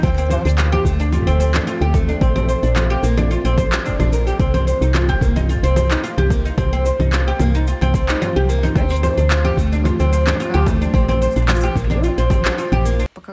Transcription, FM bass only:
X:1
M:4/4
L:1/16
Q:1/4=110
K:Cdor
V:1 name="FM bass" clef=bass
D,,2 z D,,2 z D,,2 z D,,2 z2 D,,2 z | B,,,2 z B,,,2 z B,,,2 z B,,,2 z2 B,,,2 z | C,,2 z C,,2 z C,,2 z C,,2 z2 C,,2 z | C,,2 z C,,2 z C,,2 z C,,2 z2 C,,2 z |
D,,2 z D,,2 z D,,2 z D,,2 z2 D,,2 z | B,,,2 z B,,,2 z B,,,2 z B,,,2 z2 B,,,2 z |]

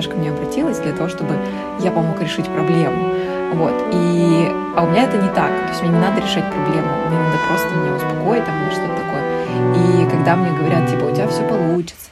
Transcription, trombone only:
X:1
M:4/4
L:1/8
Q:1/4=102
K:Em
V:1 name="Trombone" clef=bass
D,2 E, F, G, z A, G, | F, E, F,2 B, A, G, F, | E, G, F, E, A, G, F, E, | ^D, E, F, D, E, F, E, E, |
F,3 z B,4 |]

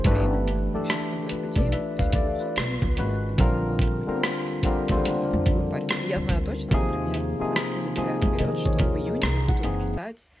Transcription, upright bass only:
X:1
M:4/4
L:1/16
Q:"Swing 16ths" 1/4=72
K:Bbdor
V:1 name="Upright bass" clef=bass
G,,,3 z4 =B,,, z =D,,2 z B,,, ^C,, A,,,2 | B,,,3 z4 =D,, z F,,2 z2 D,, D,,2 | E,,3 z4 F,, E,2 E,,2 C,, z _G,,,2 |]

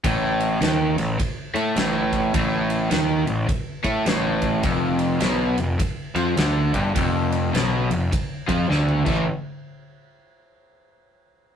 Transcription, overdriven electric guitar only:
X:1
M:4/4
L:1/8
Q:"Swing" 1/4=104
K:Gmix
V:1 name="Overdriven electric guitar" clef=bass
A,,2 ^D, A,, z A, A,,2 | A,,2 ^D, A,, z A, A,,2 | F,,2 B,, F,, z F, D, G,, | F,,2 B,, F,, z F, D, [A,,E,A,] |
z8 |]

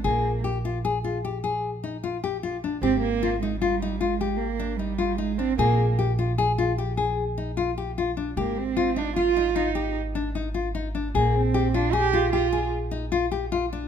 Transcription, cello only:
X:1
M:7/4
L:1/8
Q:1/4=152
K:Bbmix
V:1 name="Cello"
B,2 z12 | C B,2 A, G,2 A,2 B,2 G,2 A, C | B,2 z12 | B, C2 D F2 E2 z6 |
B, C2 D G2 F2 z6 |]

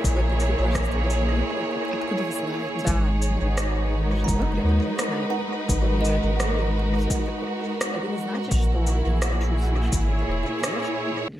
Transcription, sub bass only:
X:1
M:4/4
L:1/16
Q:"Swing 16ths" 1/4=85
K:G#m
V:1 name="Sub bass" clef=bass
A,,,3 A,,,4- A,,, z8 | G,,,3 G,,,4- G,,, F,,,2 D,, z4 z | G,,,3 G,,,4- G,,, z8 | A,,,3 A,,,4- A,,, G,,,2 E,,, z4 z |]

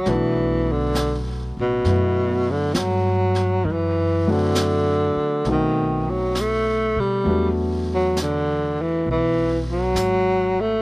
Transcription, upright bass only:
X:1
M:4/4
L:1/8
Q:"Swing" 1/4=67
K:Bphr
V:1 name="Upright bass" clef=bass
B,,,3 A,,, F,,2 G,,2 | F,,3 z B,,,3 B,, | E,,4 B,,,2 _A,,,2 |]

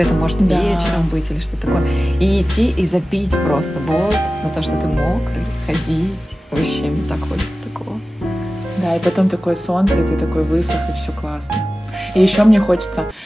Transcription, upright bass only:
X:1
M:4/4
L:1/8
Q:"Swing" 1/4=73
K:Dblyd
V:1 name="Upright bass" clef=bass
A,,,4 D,,2- (3D,, E,, D,, | E,,2 =D,,2 B,,,3 z | =D,,2 =A,,2 =A,,,4 | D,,4 A,,,4 |]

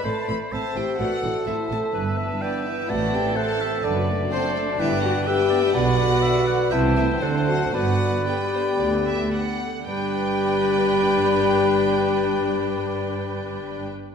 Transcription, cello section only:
X:1
M:4/4
L:1/8
Q:1/4=121
K:G
V:1 name="Cello section" clef=bass
A,, A,, A,, A,, A,, A,, A,, A,, | G,,2 z2 A,,2 z2 | F,,2 z2 G,,2 z2 | B,,2 z2 C,2 D,2 |
G,,2 z2 D,,2 z2 | G,,8- | G,,8 |]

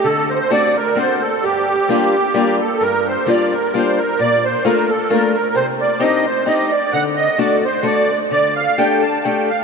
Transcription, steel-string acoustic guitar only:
X:1
M:3/4
L:1/8
Q:1/4=130
K:Gm
V:1 name="Steel-string acoustic guitar"
D,2 [A,CD^F] z [A,CDF] z | G,,2 [G,B,DF] z [G,B,DF] z | G,,2 [G,B,DF] z [G,B,DF] z | B,,2 [A,B,DF] z [A,B,DF] z |
C,2 [CDEG] z [CDEG] z | D,2 [A,D^FA] z [A,DFA] z | D,2 [A,DGA] z [A,DGA] z |]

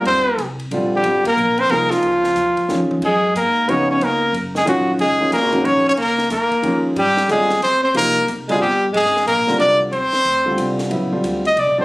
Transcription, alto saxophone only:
X:1
M:3/4
L:1/16
Q:"Swing" 1/4=182
K:Ablyd
V:1 name="Alto saxophone"
C4 z6 G,2- | G,2 B,4 C2 B,2 F,2- | F,8- F,2 z2 | [K:G#dor] G,4 A,4 C2 C2 |
A,4 z2 G,2 F,3 z | G,4 A,4 C2 C2 | A,4 A,6 z2 | =G,4 ^G,4 ^B,2 B,2 |
A,4 z2 G,2 =G,3 z | G,4 A,4 =D2 z2 | ^B,8- B,2 z2 | [K:Cm] z12 |]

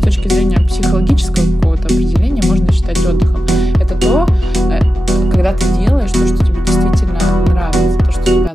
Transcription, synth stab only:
X:1
M:4/4
L:1/16
Q:1/4=113
K:Em
V:1 name="Synth stab"
z2 [E,G,B,F]2 z2 [E,G,B,F]4 [E,G,B,F] z3 [E,G,B,F] z | z2 [E,G,B,F]2 z2 [E,G,B,F]4 [E,G,B,F] z3 [E,G,B,F] z | z2 [E,G,B,F]2 z2 [E,G,B,F]4 [E,G,B,F] z3 [E,G,B,F] z | z2 [E,G,B,F]2 z2 [E,G,B,F]4 [E,G,B,F] z3 [E,G,B,F] z |]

